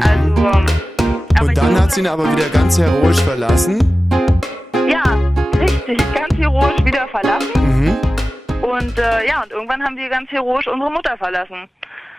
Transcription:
<<
  \new Staff \with { instrumentName = "Nylon-string guitar" } { \time 4/4 \key ees \mixolydian \tempo 4 = 96 r8 <bes f' g'>16 r8. <bes f' g'>16 r8. <bes f' g'>16 r8. <bes f' g'>16 r16 | r8 <c' f' aes'>16 r8. <c' f' aes'>16 r8. <c' f' aes'>16 r8. <c' f' aes'>16 r16 | r8 <des' f' aes'>16 r8. <des' f' aes'>16 r8. <des' f' aes'>16 r8. <des' f' aes'>16 r16 | r8 <c' ees' aes'>16 r8. <c' ees' aes'>16 r8. <c' ees' aes'>16 r8. <c' ees' aes'>16 r16 | }
  \new Staff \with { instrumentName = "Synth stab" } { \time 4/4 \key ees \mixolydian <ees' f' g'>16 r8 <ees' f' g'>16 r8 <ees' f' g'>16 r8. <ees' f' g'>16 r8. <ees' f' g'>16 r16 | <c' f' aes'>16 r8 <c' f' aes'>16 r8 <c' f' aes'>16 r8. <c' f' aes'>16 r8. <c' f' aes'>16 r16 | <des' f' aes'>16 r8 <des' f' aes'>16 r8 <des' f' aes'>16 r8. <des' f' aes'>16 r8. <des' f' aes'>16 r16 | <c' ees' aes'>16 r8 <c' ees' aes'>16 r8 <c' ees' aes'>16 r8. <c' ees' aes'>16 r8. <c' ees' aes'>16 r16 | }
  \new Staff \with { instrumentName = "FM bass" } { \clef bass \time 4/4 \key ees \mixolydian ees,8. ees,8 r16 des,16 r16 ees,8. ees,16 r4 | f,8. f,8 r16 ees,16 r16 f,8. f,16 r4 | des,8. des,8 r16 c,16 r16 des,8. des,16 r4 | aes,,8. aes,,8 r16 g,,16 r16 aes,,8. aes,,16 r4 | }
  \new DrumStaff \with { instrumentName = "Drums" } \drummode { \time 4/4 bd8. bd16 sn8 <bd sn>8 bd8. bd16 ss8. sn16 | bd4 sn8 bd8 bd8. bd16 <ss sn>4 | bd8. bd16 sn8 <bd sn>8 bd8. bd16 ss8. sn16 | bd8. bd16 <ss sn>8 bd8 <bd sn>32 sn32 sn32 sn32 sn32 sn32 sn32 sn32 sn32 sn32 sn32 sn32 sn32 sn32 sn16 | }
>>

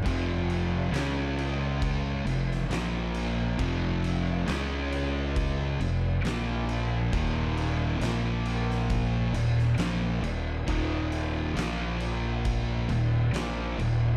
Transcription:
<<
  \new Staff \with { instrumentName = "Distorted electric guitar" } { \clef bass \time 4/4 \key bes \mixolydian \tempo 4 = 68 <f, c f>4 <des aes des'>4. <f, c>8 <bes, f bes>4 | <f, c f>4 <des aes des'>4. <f, c>8 <bes, f bes>4 | <ees, bes, ees>4 <bes, f bes>4. <ees, bes,>8 <bes, f bes>8 <ees, bes,>8 | <ees, bes, ees>4 <bes, f bes>4. <ees, bes,>8 <bes, f bes>8 <ees, bes,>8 | }
  \new Staff \with { instrumentName = "Distorted electric guitar" } { \clef bass \time 4/4 \key bes \mixolydian <f, c f>4 <des aes des'>4. <f, c>8 <bes, f bes>4 | <f, c f>4 <des aes des'>4. <f, c>8 <bes, f bes>4 | <ees, bes, ees>4 <bes, f bes>4. <ees, bes,>8 <bes, f bes>8 <ees, bes,>8 | <ees, bes, ees>4 <bes, f bes>4. <ees, bes,>8 <bes, f bes>8 <ees, bes,>8 | }
  \new Staff \with { instrumentName = "Overdriven electric guitar" } { \clef bass \time 4/4 \key bes \mixolydian <f, c f>4 <des aes des'>4. <f, c>8 <bes, f bes>4 | <f, c f>4 <des aes des'>4. <f, c>8 <bes, f bes>4 | <ees, bes, ees>4 <bes, f bes>4. <ees, bes,>8 <bes, f bes>8 <ees, bes,>8 | <ees, bes, ees>4 <bes, f bes>4. <ees, bes,>8 <bes, f bes>8 <ees, bes,>8 | }
  \new Staff \with { instrumentName = "Fingered electric bass" } { \clef bass \time 4/4 \key bes \mixolydian f,,4 des,4. f,,8 bes,,4 | f,,4 des,4. f,,8 bes,,4 | ees,,4 bes,,4. ees,,8 bes,,8 ees,,8 | ees,,4 bes,,4. ees,,8 bes,,8 ees,,8 | }
  \new DrumStaff \with { instrumentName = "Drums" } \drummode { \time 4/4 <cymc bd>8 cymc8 <cymc sn>8 cymc8 <cymc bd>8 cymc16 sn16 <cymc sn>8 cymc8 | <cymc bd>8 cymc8 <cymc sn>8 cymc8 <cymc bd>8 cymc8 <cymc sn>8 cymc8 | <cymc bd>8 cymc8 <cymc sn>8 cymc16 sn16 <cymc bd>8 cymc16 sn16 <cymc sn>8 cymc8 | <cymc bd>8 cymc8 <cymc sn>8 cymc8 <cymc bd>8 cymc8 <cymc sn>8 cymc8 | }
>>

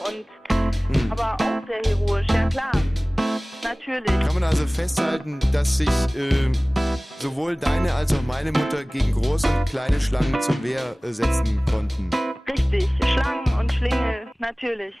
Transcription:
<<
  \new Staff \with { instrumentName = "Clean electric guitar" } { \time 4/4 \key c \major \tempo 4 = 67 r8 <a c' e'>16 r8. <a c' e'>16 r8. <a c' e'>16 r8. <a c' e'>16 r16 | r8 <g b e'>16 r8. <g b e'>16 r8. <g b e'>16 r8. <g b e'>16 r16 | r8 <c' e' a'>16 r8. <c' e' a'>16 r8. <d' f' b'>16 r8. <d' f' b'>16 r16 | r8 <c' e' b'>16 r8. <c' e' b'>16 r8. <c' e' b'>16 <c' e' b'>16 r8 <c' e' b'>16 r16 | }
  \new Staff \with { instrumentName = "Fingered electric bass" } { \clef bass \time 4/4 \key c \major r8 f,,4 r8 f,,8 e,,16 r16 f,,8 r8 | r8 c,4 r8 c,8 b,,16 r16 c,8. r16 | r8 f,,4 r8 g,,8 f,,16 r16 g,,8 r8 | r8 c,4 r8 c,8 b,,16 r16 c,8. r16 | }
  \new DrumStaff \with { instrumentName = "Drums" } \drummode { \time 4/4 hh8 hh16 hh16 <hh bd sn>16 hh16 hh8 hh16 hh16 hh16 hh16 <hh bd sn>16 hh16 hho8 | hh8 hh16 hh16 <hh bd sn>16 hh16 hh8 hh16 hh16 hh16 hh16 <hh bd sn>16 hh16 hho8 | hh8 hh16 hh16 <hh bd sn>16 hh16 <hh sn>8 hh16 hh16 hh16 hh16 \tuplet 3/2 { <bd sn>8 sn8 sn8 } | hh8 hh16 hh16 <hh bd ss>16 hh16 hh8 hh16 hh16 hh16 hh16 <hh bd ss>16 hh16 hh8 | }
>>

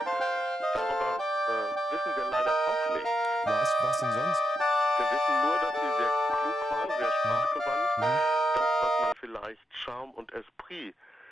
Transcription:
\new Staff \with { instrumentName = "Bandoneon" } { \time 4/4 \key ees \lydian \tempo 4 = 105 << { a''16 g''8. ees''16 f''8. g''4 g''4 | a''16 g''8. ees''16 f''8. g''4 g''4 | a''2 fis''4 g''4 | a''16 g''8. ees''16 f''8. g''4 f''4 | } \\ { <c'' f''>16 c''4 <a' c''>8. d''4 d''4 | ees''16 <bes' ees''>4 bes'8. <d'' ees''>4 <d'' ees''>4 | <d'' fis''>2 <a' d''>4 d''4 | <d'' ees''>16 <d'' ees''>4 d''8. <bes' ees''>4 bes'4 | } >> }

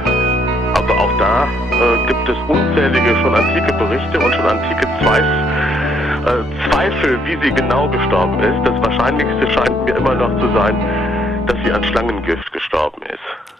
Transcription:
<<
  \new Staff \with { instrumentName = "Pedal steel guitar" } { \time 3/4 \key c \lydian \tempo 4 = 72 dis''4 b'4 dis''8. r16 | r8 d''8 e''4 e''4 | fis''2~ fis''8 r8 | r2. |
r2. | }
  \new Staff \with { instrumentName = "String section" } { \time 3/4 \key c \lydian << { b''2. | fis''2.~ | fis''2. | r2. |
r2. | } \\ { <b fis' a' dis''>2. | <e e' g' d''>2. | <d d' c''>2. | r2. |
r2. | } >> }
  \new Staff \with { instrumentName = "Clean electric guitar" } { \time 3/4 \key c \lydian fis8 dis'4. a8 dis'8 | b8 d'4. b8 d'8 | a8 c'4. a8 c'8 | e8 <d' g'>8 d'4 g'4 |
e8 <b d' gis'>8 d'4 gis'4 | }
  \new Staff \with { instrumentName = "Grand piano" } { \time 3/4 \key c \lydian <a dis' fis' b'>8 r8 <a dis' fis' b'>8 r8 <a dis' fis' b'>8 r8 | <g d' e' b'>8 r8 <g d' e' g'>8 r8 <g d' e' b'>8 r8 | <a d' fis' c''>8 r8 <a d' fis' d''>8 r8 <a d' fis' c''>8 r8 | <g d' e' c''>8 r8 <g d' e' d''>8 r8 <g d' e' c''>8 r8 |
<gis d' e' b'>8 r8 <gis d' e' b'>8 r8 <gis d' e' b'>8 r8 | }
  \new Staff \with { instrumentName = "Grand piano" } { \clef bass \time 3/4 \key c \lydian <b,, b,>2. | <e, e>2. | <d, d>2. | <c, c>2. |
<b,, b,>2. | }
  \new Staff \with { instrumentName = "French horn" } { \clef bass \time 3/4 \key c \lydian r2. | r2. | r2. | g4 b4 a4 |
gis2~ gis8 r8 | }
  \new Staff \with { instrumentName = "Fingered electric bass" } { \clef bass \time 3/4 \key c \lydian b,,2. | e,2. | d,2. | c,2. |
b,,2. | }
>>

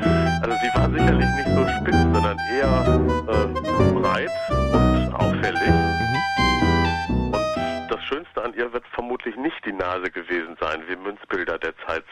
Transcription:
<<
  \new Staff \with { instrumentName = "Violin" } { \time 4/4 \key e \minor \tempo 4 = 128 r1 | r1 | r1 | r4 b''8 c'''8 b''8 a''8. r8. |
g''8 r2. r8 | }
  \new Staff \with { instrumentName = "Bandoneon" } { \time 4/4 \key e \minor e''8 g''8 fis''8 e''8 fis''8 g''8 e''8 fis''8 | g''8 a''8 g''8 e''8 dis''8 b'8 b'8 c''32 dis''32 c''16 | d''8 c''8 e''8 d''8 dis''8 e''8 dis''8 fis''16 g''16~ | g''2. r8 dis''8 |
e''8 r2. r8 | }
  \new Staff \with { instrumentName = "Grand piano" } { \clef bass \time 4/4 \key e \minor <e, e g b fis'>8 r4 <b,, b, e g b fis'>8 <b,, b, e fis b fis'>8 r8 <fis,, fis, e fis b fis'>8 r32 cis,32 d,32 dis,32 | <e, e g b g'>8 r4 <b,, b, e g b g'>8 <dis, dis fis b fis'>8 r8 <dis, dis fis b fis'>8 r32 dis,32 e,32 f,32 | <fis, c fis a fis'>8 r4 <c, c fis a fis'>8 <b,, b, dis fis b fis'>8 r8 <fis,, fis, dis fis b fis'>8 r8 | <e, e g b g'>8 r4 <b,, b, e g b g'>8 <e, e g b g'>8 r8 <b,, b, dis a b fis'>8 r8 |
<e, b e' g'>8 r2. r8 | }
  \new Staff \with { instrumentName = "Double bass" } { \clef bass \time 4/4 \key e \minor e,8 r4 b,,8 b,,8 r8 fis,,8 d,8 | e,8 r4 b,,8 dis,8 r8 dis,8 r8 | fis,,8 r4 c,8 b,,8 r8 fis,,8 r8 | e,8 r4 b,,8 e,8 r8 b,,8 r8 |
e,8 r2. r8 | }
>>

